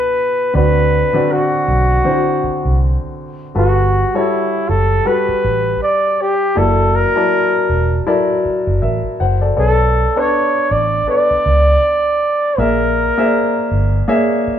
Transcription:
0.00 0.56 B2 medium
0.00 0.56 B3 medium
0.00 0.57 A4 medium
0.00 0.51 B4 medium
0.54 1.02 D2 medium
0.54 1.06 D3 medium
0.54 1.06 C4 medium
0.54 1.06 F#4 medium
0.54 1.34 B4 loud
0.54 1.07 D5 medium
1.13 1.96 D3 medium
1.13 1.96 C4 medium
1.13 1.96 F#4 medium
1.13 1.96 D5 medium
1.32 2.81 F#4 medium
1.68 1.98 B1 medium
2.04 3.41 D3 medium
2.04 3.41 C4 medium
2.04 2.13 E4 soft
2.04 3.41 C5 medium
2.12 3.45 F#4 medium
2.44 muted fingered electric bass stroke soft
2.65 2.95 C2 medium
3.54 4.03 G1 medium
3.54 4.07 G3 medium
3.54 4.07 F#4 medium
3.54 4.18 F#4 medium
3.54 4.07 A4 medium
3.54 4.07 B4 medium
4.14 4.96 G3 medium
4.14 4.70 E4 medium
4.14 4.97 F#4 medium
4.14 4.97 A4 medium
4.14 4.97 C#5 medium
4.69 4.99 F#1 medium
4.69 5.09 A4 medium
5.05 6.41 G3 medium
5.05 6.42 F#4 medium
5.05 6.42 A4 medium
5.05 6.42 B4 medium
5.05 5.82 B4 medium
5.29 muted fingered electric bass stroke soft
5.44 5.74 A1 medium
5.83 6.23 D5 medium
6.21 6.60 G4 medium
6.55 7.04 F#1 medium
6.55 7.08 F#3 medium
6.55 7.08 A#3 medium
6.55 7.08 E4 medium
6.55 7.08 A4 medium
6.55 6.97 A4 medium
6.55 7.08 D5 medium
6.95 8.07 A#4 medium
7.16 7.98 F#3 medium
7.16 7.98 E4 medium
7.16 7.98 A#4 medium
7.16 7.98 D5 medium
7.16 7.98 A5 medium
7.69 7.99 E1 medium
8.06 9.43 F#3 medium
8.06 9.43 E4 medium
8.06 8.82 A4 medium
8.06 8.81 A#4 medium
8.06 8.82 D5 medium
8.45 muted fingered electric bass stroke soft
8.67 8.79 F#1 medium
8.82 9.00 A1 medium
8.82 9.18 A#4 soft
8.82 9.18 E5 medium
9.20 9.50 F#1 medium
9.20 9.41 C5 medium
9.20 9.40 F#5 medium
9.41 9.55 A4 medium
9.41 9.56 D5 medium
9.56 10.05 B1 medium
9.56 10.09 B3 medium
9.56 10.09 A4 medium
9.56 10.20 A4 medium
9.56 10.09 C#5 medium
9.56 10.09 D5 medium
10.16 10.98 B3 medium
10.16 10.99 D4 medium
10.16 10.98 A4 medium
10.16 10.99 C#5 medium
10.16 10.74 C#5 medium
10.71 11.01 A1 medium
10.71 11.09 D5 medium
11.07 12.43 B3 medium
11.07 12.44 A4 medium
11.07 12.44 B4 medium
11.07 12.44 D5 medium
11.07 12.60 D5 loud
11.31 muted fingered electric bass stroke soft
11.46 11.76 C#2 medium
12.58 13.06 A#1 medium
12.58 13.10 A#3 medium
12.58 13.10 G#4 medium
12.58 14.09 A#4 medium
12.58 13.11 D5 medium
12.58 13.11 E5 medium
13.18 14.00 A#3 medium
13.18 14.00 G#4 medium
13.18 13.23 C5 medium
13.18 14.00 E5 medium
13.25 14.03 D5 medium
13.71 14.01 G1 medium
14.08 14.59 A#3 medium
14.08 14.59 G#4 medium
14.08 14.16 C#5 medium
14.08 14.59 E5 medium
14.15 14.59 D5 medium
14.47 muted fingered electric bass stroke soft

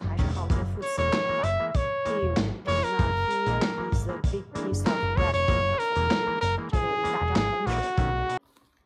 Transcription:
0.04 0.15 F#1 medium
0.19 0.35 E1 medium
0.19 0.30 D#3 medium
0.19 0.31 A3 medium
0.19 0.31 C#4 loud
0.19 kick medium
0.19 open hi-hat medium
0.35 0.47 F1 medium
0.35 0.42 A3 soft
0.35 0.42 C#4 soft
0.35 closed hi-hat medium
0.50 0.74 F#1 loud
0.50 0.62 E3 medium
0.50 0.62 G#3 medium
0.50 0.62 A#3 loud
0.50 kick loud
0.50 closed hi-hat medium
0.82 0.97 C#5 medium
0.82 closed hi-hat medium
0.97 1.09 E1 medium
0.97 1.08 E3 medium
0.97 1.08 G#3 medium
0.97 1.08 A#3 medium
0.97 1.45 C#5 loud
0.97 closed hi-hat medium
1.13 snare loud
1.13 clap loud
1.13 closed hi-hat medium
1.29 1.39 E3 medium
1.29 1.39 G#3 medium
1.29 1.39 A#3 medium
1.29 muted picked electric bass stroke soft
1.43 1.56 F#1 medium
1.43 1.68 E5 loud
1.43 closed hi-hat medium
1.60 1.70 E3 medium
1.60 1.70 G#3 medium
1.60 1.70 A#3 medium
1.68 1.77 E5 medium
1.75 1.81 G#3 soft
1.75 1.81 A#3 soft
1.75 2.38 C#5 medium
1.75 kick loud
1.75 closed hi-hat loud
2.05 2.17 E3 medium
2.05 2.18 G#3 medium
2.05 2.17 A#3 medium
2.05 muted picked electric bass stroke soft
2.05 closed hi-hat medium
2.22 2.33 E1 medium
2.37 2.50 G#1 loud
2.37 snare loud
2.37 clap medium
2.37 closed hi-hat medium
2.67 2.81 F1 medium
2.67 2.79 E3 medium
2.67 2.79 G#3 medium
2.67 2.80 A#3 loud
2.67 2.85 C#5 loud
2.67 open hi-hat medium
2.84 4.09 A#4 loud
2.84 closed hi-hat medium
2.99 3.23 F#1 loud
2.99 3.11 E3 medium
2.99 3.11 G#3 medium
2.99 3.11 A#3 loud
2.99 kick loud
2.99 closed hi-hat medium
3.30 closed hi-hat medium
3.46 3.58 A#1 medium
3.46 3.57 E3 medium
3.46 3.57 G#3 medium
3.46 3.57 A#3 medium
3.46 closed hi-hat medium
3.62 snare loud
3.62 clap loud
3.62 closed hi-hat medium
3.78 3.88 E3 medium
3.78 3.88 G#3 medium
3.78 3.89 A#3 medium
3.78 muted picked electric bass stroke soft
3.92 4.05 G#1 medium
3.92 kick medium
3.92 closed hi-hat medium
4.09 4.19 E3 medium
4.09 4.20 G#3 medium
4.09 4.20 A#3 medium
4.24 4.31 G#3 soft
4.24 4.31 A#3 medium
4.24 kick loud
4.24 closed hi-hat loud
4.55 4.67 E3 medium
4.55 4.67 G#3 medium
4.55 4.67 A#3 medium
4.55 muted picked electric bass stroke medium
4.55 closed hi-hat medium
4.72 4.83 F#1 loud
4.86 5.18 A#4 loud
4.86 snare loud
4.86 clap medium
4.86 closed hi-hat medium
5.03 5.14 F#1 medium
5.17 5.30 E1 medium
5.17 5.29 E3 medium
5.17 5.29 G#3 medium
5.17 5.29 A#3 medium
5.17 5.33 C#5 loud
5.17 kick medium
5.17 open hi-hat medium
5.34 5.45 F1 medium
5.34 5.40 G#3 soft
5.34 5.40 A#3 soft
5.34 5.80 C#5 loud
5.34 closed hi-hat medium
5.48 5.72 F#1 loud
5.48 5.60 E3 medium
5.48 5.60 G#3 medium
5.48 5.60 A#3 loud
5.48 kick loud
5.48 closed hi-hat medium
5.79 6.41 A#4 loud
5.79 closed hi-hat medium
5.95 6.07 E1 medium
5.95 6.06 E3 medium
5.95 6.07 G#3 medium
5.95 6.07 A#3 medium
5.95 closed hi-hat medium
6.11 snare loud
6.11 clap loud
6.11 closed hi-hat medium
6.27 6.37 E3 medium
6.27 6.38 G#3 medium
6.27 6.38 A#3 medium
6.27 muted picked electric bass stroke soft
6.41 6.55 F#1 medium
6.41 6.56 A#4 loud
6.41 closed hi-hat medium
6.58 6.68 E3 medium
6.58 6.69 G#3 medium
6.58 6.69 A#3 medium
6.72 6.79 G#3 soft
6.72 6.79 A#3 medium
6.72 7.31 G#4 medium
6.72 kick loud
6.72 closed hi-hat loud
7.03 7.15 E3 medium
7.03 7.16 G#3 medium
7.03 7.16 A#3 medium
7.03 muted picked electric bass stroke medium
7.03 closed hi-hat medium
7.21 7.32 E1 medium
7.36 7.48 G#1 loud
7.36 7.68 G#4 medium
7.36 snare loud
7.36 clap loud
7.36 closed hi-hat medium
7.66 7.79 A#1 loud
7.66 7.78 E3 medium
7.66 7.78 G#3 medium
7.66 7.78 A#3 medium
7.66 8.38 F#4 medium
7.66 open hi-hat medium
7.83 7.89 G#3 soft
7.83 7.89 A#3 soft
7.83 closed hi-hat medium
7.97 8.21 B1 loud
7.97 8.09 D#3 loud
7.97 8.09 A3 medium
7.97 8.09 C#4 loud
7.97 kick loud
7.97 closed hi-hat medium
8.29 8.38 B2 medium
8.29 closed hi-hat medium

